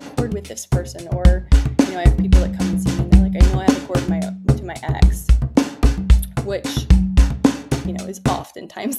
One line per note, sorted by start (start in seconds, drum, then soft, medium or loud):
0.17 closed hi-hat soft
0.17 low conga medium
0.32 high conga medium
0.44 closed hi-hat medium
0.72 closed hi-hat medium
0.72 low conga medium
0.86 low conga soft
0.98 closed hi-hat medium
0.98 low conga soft
1.12 low conga medium
1.25 kick loud
1.25 closed hi-hat medium
1.25 high conga medium
1.52 kick medium
1.52 snare soft
1.52 closed hi-hat medium
1.65 low conga medium
1.79 snare loud
1.79 closed hi-hat medium
2.05 kick medium
2.05 closed hi-hat medium
2.05 low conga medium
2.18 high conga medium
2.33 kick loud
2.33 snare soft
2.33 closed hi-hat medium
2.45 high conga soft
2.60 snare soft
2.60 closed hi-hat medium
2.60 high conga medium
2.73 high conga medium
2.86 snare soft
2.86 closed hi-hat medium
2.86 low conga medium
2.99 low conga medium
3.12 kick loud
3.12 closed hi-hat medium
3.12 high conga loud
3.41 kick medium
3.41 snare soft
3.41 closed hi-hat medium
3.41 low conga soft
3.53 low conga medium
3.67 snare loud
3.67 closed hi-hat medium
3.67 low conga soft
3.95 snare soft
3.95 closed hi-hat medium
3.95 low conga medium
4.08 high conga medium
4.22 closed hi-hat medium
4.49 closed hi-hat medium
4.49 low conga medium
4.63 low conga soft
4.75 closed hi-hat medium
4.75 low conga soft
4.89 low conga medium
5.02 kick loud
5.02 closed hi-hat medium
5.02 high conga medium
5.29 kick medium
5.29 closed hi-hat medium
5.29 low conga soft
5.42 low conga medium
5.55 snare loud
5.55 closed hi-hat medium
5.55 low conga soft
5.83 kick medium
5.83 snare soft
5.83 closed hi-hat medium
5.83 low conga medium
5.97 high conga medium
6.10 kick medium
6.10 closed hi-hat medium
6.37 closed hi-hat medium
6.37 low conga medium
6.50 low conga soft
6.64 snare soft
6.64 closed hi-hat medium
6.64 low conga soft
6.77 low conga medium
6.90 kick loud
6.90 closed hi-hat medium
6.90 high conga medium
7.17 kick medium
7.17 snare soft
7.17 closed hi-hat medium
7.17 low conga soft
7.30 low conga medium
7.44 snare loud
7.44 closed hi-hat medium
7.44 low conga soft
7.71 snare soft
7.71 closed hi-hat medium
7.71 low conga medium
7.85 high conga medium
7.98 closed hi-hat medium
8.26 snare soft
8.26 closed hi-hat medium
8.26 low conga medium
8.39 low conga soft